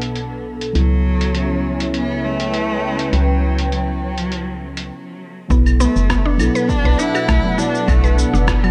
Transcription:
Already playing: B1 B2 F#3 B3 D4 E4 A4 F#5
0.02 closed hi-hat
0.16 closed hi-hat
0.61 closed hi-hat
0.73 C#2 C#3 F#3 B3 E4, closed hi-hat
0.77 A4
1.01 E4
1.10 C#4
1.21 closed hi-hat
1.35 closed hi-hat
1.80 closed hi-hat
1.94 B3, closed hi-hat
2.07 B4
2.15 G5
2.24 A3
2.40 closed hi-hat
2.54 closed hi-hat
2.99 closed hi-hat
3.13 C#2 F#3, closed hi-hat
3.59 closed hi-hat
3.72 F#3, closed hi-hat
4.18 closed hi-hat
4.32 closed hi-hat
4.77 closed hi-hat
5.48 B1 B2 F#3 B3 E4 A4, kick, cabasa
5.66 cabasa, claves
5.72 B3
5.80 A3 B3, cabasa
5.96 F#1, cabasa
6.09 B3, kick, cross-stick, cabasa
6.17 A3
6.24 B3 D4
6.36 B1 F#3 B3 D4 F#5, cabasa, claves
6.40 E4 A4
6.55 B4, cabasa
6.66 D4 A4, kick, cabasa
6.85 B1 B4
6.98 D4 E4, cabasa
7.15 F#4, cabasa, claves
7.28 B1 A3, kick, cross-stick, cabasa
7.43 F#3 B3 E4 B4
7.57 F#3 B3 D4 E4 D5, cabasa
7.75 cabasa
7.86 B1 F#3 A3 B3 E4 A4, kick, cabasa, claves
8.04 B4, cabasa
8.17 B3, cabasa
8.34 F#1 D4, cabasa
8.47 kick, cross-stick, cabasa
8.63 F#3, claves

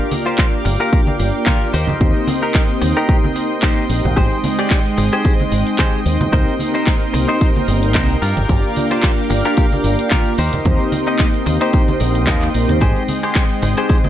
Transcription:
Already playing: A#3 D4 F4 G4 A#4 D5 F5 G5 D6
0.11 open hi-hat, high conga
0.26 F4 G4 C5
0.38 kick, clap
0.65 G1, muted clean electric guitar stroke, open hi-hat, high conga
0.80 F4 G4 A#4
0.92 A#3 D4 F4 G4 D5, kick
1.07 high conga
1.19 G1, muted clean electric guitar stroke, open hi-hat
1.46 F4 G4 A#4, kick, clap, high conga
1.73 D#2 D#4 G4 C5 D#5 C6, open hi-hat
1.87 high conga, low conga
1.99 D#2 A#3 C4 D#4 G4 C5, kick, low conga
2.28 open hi-hat, high conga
2.42 D#4 G4 A#4
2.54 kick, clap
2.82 D#2, muted clean electric guitar stroke, open hi-hat, high conga
2.97 D#4 G4 A#4
3.08 A#3 C4 D#4 G4 C5, kick
3.24 high conga
3.36 muted clean electric guitar stroke, open hi-hat
3.62 D#4 G4 C5, kick, clap, high conga
3.89 A#1, open hi-hat
4.04 A#1, muted clean electric guitar stroke, high conga, low conga
4.16 G#1 G#3 C4 D#4 G4 G#4 C5 G5, kick, closed hi-hat, tambourine, low conga
4.32 closed hi-hat, tambourine
4.44 open hi-hat, tambourine, high conga
4.59 G4 G#4 D5, closed hi-hat, tambourine
4.70 kick, clap, closed hi-hat, tambourine
4.86 closed hi-hat, tambourine
4.98 G#1, muted clean electric guitar stroke, open hi-hat, tambourine, high conga
5.13 G4 G#4 C5, closed hi-hat, tambourine
5.23 G#3 C4 D#4 C5 G5, kick, closed hi-hat, tambourine
5.40 closed hi-hat, tambourine, high conga
5.52 G#1, muted clean electric guitar stroke, open hi-hat, tambourine
5.67 closed hi-hat, tambourine
5.78 G4 G#4 C5, kick, clap, closed hi-hat, tambourine, high conga
5.94 closed hi-hat, tambourine
6.06 D#2, open hi-hat, tambourine
6.20 muted clean electric guitar stroke, closed hi-hat, tambourine, high conga, low conga
6.31 C2 A#3 C4 D#4 G4 A#4 C5 C6, kick, closed hi-hat, tambourine, low conga
6.48 closed hi-hat, tambourine
6.59 open hi-hat, tambourine, high conga
6.74 D#4 A#4 C5, closed hi-hat, tambourine
6.87 kick, clap, closed hi-hat, tambourine
7.02 closed hi-hat, tambourine
7.14 C2, muted clean electric guitar stroke, open hi-hat, tambourine, high conga
7.28 D#4 A#4 C5, closed hi-hat, tambourine
7.40 A#3 C4 D#4 G4 C5, kick, closed hi-hat, tambourine
7.56 closed hi-hat, tambourine, high conga
7.68 G1, muted clean electric guitar stroke, open hi-hat, tambourine
7.83 closed hi-hat, tambourine
7.95 C2 D#4 A#4 C5, kick, clap, closed hi-hat, tambourine, high conga
8.10 closed hi-hat, tambourine
8.22 G2 F4 G4 A#4 F5 D6, open hi-hat, tambourine
8.37 G1, closed hi-hat, tambourine, high conga, low conga
8.48 G1 A#3 D4 F4 G4 D5, kick, closed hi-hat, tambourine, low conga
8.63 closed hi-hat, tambourine
8.76 open hi-hat, tambourine, high conga
8.91 F4 G4 C5, closed hi-hat, tambourine
9.03 kick, clap, closed hi-hat, tambourine
9.18 closed hi-hat, tambourine
9.30 G1, muted clean electric guitar stroke, open hi-hat, tambourine, high conga
9.45 F4 G4 A#4, closed hi-hat, tambourine
9.56 A#3 D4 F4 G4 D5, kick, closed hi-hat, tambourine
9.72 closed hi-hat, tambourine, high conga
9.84 G1, muted clean electric guitar stroke, open hi-hat, tambourine
9.99 closed hi-hat, tambourine
10.11 F4 G4 A#4, kick, clap, closed hi-hat, tambourine, high conga
10.26 closed hi-hat, tambourine
10.38 D#2 D#4 G4 C5 D#5 G5 C6, open hi-hat, tambourine
10.53 closed hi-hat, tambourine, high conga, low conga
10.64 D#2 A#3 C4 D#4 G4 C5, kick, closed hi-hat, tambourine, low conga
10.80 closed hi-hat, tambourine
10.92 open hi-hat, tambourine, high conga
11.07 D#4 G4 D#5, closed hi-hat, tambourine
11.19 kick, clap, closed hi-hat, tambourine
11.34 closed hi-hat, tambourine
11.46 D#2, muted clean electric guitar stroke, open hi-hat, tambourine, high conga
11.61 D#4 G4 C5, closed hi-hat, tambourine
11.73 A#3 C4 D#4 G4 C5, kick, closed hi-hat, tambourine
11.88 closed hi-hat, tambourine, high conga
12.00 A#1, muted clean electric guitar stroke, open hi-hat, tambourine
12.15 closed hi-hat, tambourine
12.27 D#2 D#4 G4 A#4, kick, clap, closed hi-hat, tambourine, high conga
12.42 A#3 C4 D#4 G4 C5, clap, closed hi-hat, tambourine
12.54 A#1 A#3 C4 D#4 G4 C5, open hi-hat, tambourine
12.69 D#2, muted clean electric guitar stroke, closed hi-hat, tambourine, high conga, low conga
12.81 G#1 G#3 C4 D#4 G4 G#4 C5 G5, kick, closed hi-hat, tambourine, low conga
12.96 closed hi-hat, tambourine
13.08 open hi-hat, tambourine, high conga
13.23 G4 G#4 C5, closed hi-hat, tambourine
13.35 kick, clap, closed hi-hat, tambourine
13.51 closed hi-hat, tambourine
13.62 G#1, muted clean electric guitar stroke, open hi-hat, tambourine, high conga
13.77 G4 G#4 C5, closed hi-hat, tambourine
13.89 G#3 C4 D#4 C5 G5, kick, closed hi-hat, tambourine
14.04 closed hi-hat, tambourine, high conga

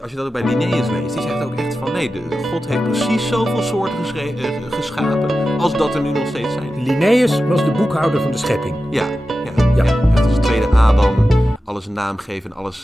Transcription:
0.42 B2 A3 D4
0.47 B4
0.73 F#4 D5
0.89 D4 B4
1.18 F#4 D5
1.30 F#4 D5
1.58 D4 A4
1.87 D4 B4
2.32 C#4 A4
2.44 D4 B4
2.70 B2 A3 D4
2.75 B4
3.01 F#4 D5
3.18 D4 B4
3.46 F#4 D5
3.58 F#4 D5
3.87 D4 B4
4.44 D4 A4
4.73 D4 B4
4.99 D3 A3 F#4
5.04 C#5
5.30 E4 C#5
5.46 D4 B4
5.75 E4 C#5
5.87 E4 C#5
6.15 C#4 A4
6.44 D4 B4
6.89 C#4 A4
7.01 D4 B4
7.27 D3 A3 F#4
7.32 C#5
7.58 E4 C#5
7.75 D4 B4
8.03 E4 C#5
8.16 E4 C#5
8.44 D4 B4
9.01 C#4 A4
9.30 D4 B4
9.57 B1 B2 A3 D4 A4 B4 D5
9.87 D4 B4 E5
10.03 A1
10.14 B2 A3 C#4 B4 D5
10.22 D4
10.44 B1 F#4 B4 D5
10.73 B1
10.89 F#4 D5
11.01 D4 B4
11.18 A1
11.30 B1 A4

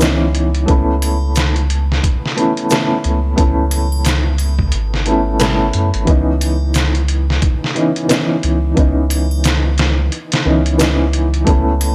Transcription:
Already playing: C#2 D#4
0.00 E3 B3 C#4 D#4, snare, closed hi-hat, shaker
0.35 closed hi-hat
0.55 closed hi-hat
0.66 C#2 A3 B3 C#4, kick, closed hi-hat
0.71 E4
1.02 closed hi-hat, triangle
1.35 snare, closed hi-hat, shaker
1.56 closed hi-hat
1.70 closed hi-hat
1.92 snare
2.03 kick, closed hi-hat
2.26 snare
2.36 A3 B3 C#4 E4, closed hi-hat
2.57 closed hi-hat
2.70 A3 B3 C#4 E4, snare, closed hi-hat, shaker
3.04 C#2, closed hi-hat
3.36 C#2 A3 B3 C#4, kick, closed hi-hat
3.40 E4
3.71 closed hi-hat, triangle
3.92 triangle
4.05 snare, closed hi-hat, shaker
4.38 closed hi-hat, triangle
4.59 kick
4.72 G#1, closed hi-hat
4.94 snare
5.06 A3 B3 C#4 E4, closed hi-hat
5.39 A3 B3 C#4 E4, snare, closed hi-hat, shaker
5.73 F#2, closed hi-hat
5.94 G#1, closed hi-hat
6.05 C#2 E3 B3 C#4, kick, closed hi-hat
6.10 D#4
6.41 closed hi-hat, triangle
6.74 snare, closed hi-hat, shaker
6.95 closed hi-hat
7.08 closed hi-hat
7.30 snare
7.42 kick, closed hi-hat
7.64 snare
7.75 E3 B3 C#4 D#4, closed hi-hat
7.96 closed hi-hat
8.08 E3 B3 C#4 D#4, snare, closed hi-hat, shaker
8.43 C#2, closed hi-hat
8.75 C#2 E3 B3 C#4, kick, closed hi-hat
8.80 D#4
9.10 closed hi-hat, triangle
9.31 triangle
9.44 snare, closed hi-hat, shaker
9.78 snare, closed hi-hat
10.12 closed hi-hat
10.32 snare, closed hi-hat
10.45 C#2 E3 B3 C#4 D#4
10.66 closed hi-hat
10.78 E3 B3 C#4 D#4, snare, closed hi-hat, shaker
11.13 closed hi-hat
11.34 closed hi-hat
11.45 C#2 A3 B3 C#4, kick, closed hi-hat
11.49 E4
11.81 closed hi-hat, triangle

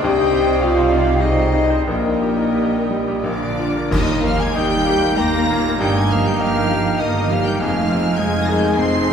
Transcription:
0.02 C2 C3 G3 G4 C5 D#5 G5
0.19 D#4
0.33 G4
0.47 C5
0.61 F4 G4 C5 D5 F5 G5
0.77 C5
0.91 D#4
1.07 G4
1.21 G3 D#4 G#4 C5 D#5
1.39 G4
1.54 D#4 G4
1.70 C5
1.87 A#1 A#2 G3 A#3 A#4 D#5 G5
2.06 D#4
2.22 G4
2.37 D#4
2.55 G4
2.71 D#4
2.90 G3
3.08 G4
3.23 A#1 A#2 D3 F3 A#4 D5 F5 D6
3.43 D4
3.59 F4
3.76 A#4
3.91 D#2 D#3 A#3 D#4 G4 D#5 D#6, concert bass drum, crash
4.10 D#4 A#4
4.23 F3 A#3 G4 F5 F6
4.38 G#3 D#4 A#4 G#5 G#6
4.54 D#2 G3 A#3 D#4 G4 D#5 G5 G6
4.73 D#4 A#4
4.84 G4 F5
4.89 A#3 G4
5.04 D#4 A#4
5.17 D#2 A#3 G4 G5 A#5 A#6
5.36 D#4 A#4
5.48 A#2 A#3 G4 F5
5.66 D#4 A#4
5.80 G1 G2 G3 A#3 G4 D#5 G5 G6
5.95 G#3 D#4 A#4 G#5 G#6
6.11 F3 A#3 G4 F5 F6
6.25 G3 D#4 A#4 G5 G6
6.40 G1 F3 A#3 D#4 G4 F5 G5 F6
6.57 D#4 A#4
6.71 A#3 G4
6.88 D#4 A#4
7.00 G1 D#3 A#3 A#4 D#5 D#6
7.04 A#3 G4
7.18 D#4 A#4
7.29 F3 G3 F5 F6
7.34 A#3 G4
7.44 G3 D#4 A#4 G5 G6
7.59 F1 F2 F3 G#3 D#4 G#4 F5 G#5 F6
7.63 F4
7.78 D#4 F4
7.91 C4 F4 G#4
8.07 D#4 F4
8.17 F1 G#3 D#4 F4 G#4 F5 G#5 G#6
8.35 D#4 F4
8.43 A#6
8.48 F4 G#4 A#4 G#6
8.59 G6
8.65 D#4 F4 G#6
8.75 G#5 C7
8.79 F1 C4 F4 G#4 C6
8.96 D#4 F4
9.09 G5

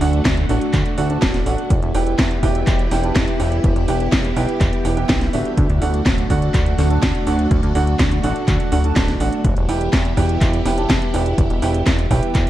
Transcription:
Already playing: A3 D4 F#4
0.01 D2 D4 F#4 A4 F#5, open hi-hat
0.13 closed hi-hat
0.25 D2, kick, snare, clap, closed hi-hat
0.37 closed hi-hat
0.49 A1 D4 F#4 A4 F#5, open hi-hat
0.61 closed hi-hat
0.74 D2, kick, clap, closed hi-hat
0.86 closed hi-hat
0.98 D2 D4 F#4 A4 F#5, open hi-hat
1.10 D4 F#4 A4 A5, closed hi-hat
1.22 D1, kick, snare, clap, closed hi-hat
1.34 snare, closed hi-hat
1.46 A1 D4 F#4 A4 F#5, open hi-hat
1.58 closed hi-hat
1.70 E1 B3 E4 G4, kick, closed hi-hat
1.82 E1, closed hi-hat
1.94 E1 E4 G4 B4 G5, open hi-hat
2.07 closed hi-hat
2.19 E2, kick, snare, clap, closed hi-hat
2.31 closed hi-hat
2.43 E1 E4 G4 B4 G5, kick, open hi-hat
2.55 closed hi-hat
2.67 E1, kick, clap, closed hi-hat
2.79 closed hi-hat
2.91 E1 E4 G4 B4 G5, snare, open hi-hat
3.03 E4 G4 B4 A5, closed hi-hat
3.15 E1, kick, snare, clap, closed hi-hat
3.28 closed hi-hat
3.40 E1 E4 G4 B4 G5, open hi-hat
3.52 closed hi-hat
3.64 E1, kick, closed hi-hat
3.76 E1, closed hi-hat
3.88 E1 E4 G4 B4 G5, open hi-hat
4.00 closed hi-hat
4.12 E1, kick, snare, clap, closed hi-hat
4.24 closed hi-hat
4.36 B1 E4 G4 B4 G5, open hi-hat
4.49 closed hi-hat
4.61 E1, kick, clap, closed hi-hat
4.73 closed hi-hat
4.85 E1 E4 G4 B4 G5, open hi-hat
4.97 E4 G4 B4 G5, closed hi-hat
5.09 B1, kick, snare, clap, closed hi-hat
5.21 snare, closed hi-hat
5.33 D1 D4 F#4 A4 E5, open hi-hat
5.45 closed hi-hat
5.57 D2 A3 D4 F#4, kick, closed hi-hat
5.70 D2, closed hi-hat
5.82 D2 D4 F#4 A4 F#5, open hi-hat
5.94 closed hi-hat
6.06 D1, kick, snare, clap, closed hi-hat
6.18 closed hi-hat
6.30 D2 D4 F#4 A4 F#5, kick, open hi-hat
6.42 closed hi-hat
6.54 D2, kick, clap, closed hi-hat
6.66 closed hi-hat
6.78 D2 D4 F#4 A4 F#5, snare, open hi-hat
6.90 D4 F#4 A4 A5, closed hi-hat
7.03 D2, kick, snare, clap, closed hi-hat
7.15 closed hi-hat
7.27 D2 D4 F#4 A4 F#5, open hi-hat
7.39 closed hi-hat
7.51 D2, kick, closed hi-hat
7.63 D2, closed hi-hat
7.75 D2 D4 F#4 A4 F#5, open hi-hat
7.87 closed hi-hat
7.99 D2, kick, snare, clap, closed hi-hat
8.11 closed hi-hat
8.23 A1 D4 F#4 A4 F#5, open hi-hat
8.36 closed hi-hat
8.48 D2, kick, clap, closed hi-hat
8.60 closed hi-hat
8.72 D2 D4 F#4 A4 F#5, open hi-hat
8.84 D4 F#4 A4 A5, closed hi-hat
8.96 D1, kick, snare, clap, closed hi-hat
9.08 snare, closed hi-hat
9.20 A1 D4 F#4 A4 F#5, open hi-hat
9.32 closed hi-hat
9.44 E1 B3 E4 G4, kick, closed hi-hat
9.57 E1, closed hi-hat
9.69 E1 E4 G4 B4 G5, open hi-hat
9.81 closed hi-hat
9.93 E2, kick, snare, clap, closed hi-hat
10.05 closed hi-hat
10.17 E1 E4 G4 B4 G5, kick, open hi-hat
10.29 closed hi-hat
10.41 E1, kick, clap, closed hi-hat
10.53 closed hi-hat
10.65 E1 E4 G4 B4 G5, snare, open hi-hat
10.77 E4 G4 B4 A5, closed hi-hat
10.90 E1, kick, snare, clap, closed hi-hat
11.02 closed hi-hat
11.14 E1 E4 G4 B4 G5, open hi-hat
11.26 closed hi-hat
11.38 E1, kick, closed hi-hat
11.50 E1, closed hi-hat
11.62 E1 E4 G4 B4 G5, open hi-hat
11.74 closed hi-hat
11.86 E1, kick, snare, clap, closed hi-hat
11.99 closed hi-hat
12.11 B1 E4 G4 B4 G5, kick, open hi-hat
12.23 closed hi-hat
12.35 E1, kick, clap, closed hi-hat

